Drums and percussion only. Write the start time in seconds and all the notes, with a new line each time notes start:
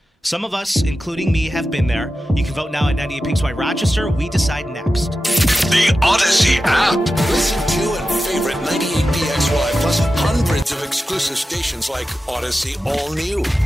0.76 kick
1.01 open hi-hat
1.27 kick
1.53 open hi-hat
1.78 kick
2.04 open hi-hat
2.30 kick
2.55 open hi-hat
2.81 kick
3.07 open hi-hat
3.32 kick
3.58 open hi-hat
3.84 kick
4.09 kick, open hi-hat
4.35 kick
4.60 open hi-hat
4.86 kick
5.02 high conga
5.12 open hi-hat
5.37 kick
5.63 open hi-hat, high conga
5.89 kick
6.14 open hi-hat
6.40 kick
6.66 open hi-hat
7.06 high conga
7.17 open hi-hat
7.68 open hi-hat, high conga
8.19 open hi-hat
8.71 open hi-hat
8.96 kick, closed hi-hat
9.11 closed hi-hat, high conga
9.22 cross-stick, snare, closed hi-hat, open hi-hat
9.37 closed hi-hat
9.47 finger snap, kick, snare, closed hi-hat
9.63 closed hi-hat
9.73 closed hi-hat, open hi-hat
9.88 closed hi-hat
9.98 kick, closed hi-hat
10.14 snare, closed hi-hat
10.25 kick, cross-stick, closed hi-hat, open hi-hat
10.40 closed hi-hat, low conga
10.50 finger snap, kick, snare, closed hi-hat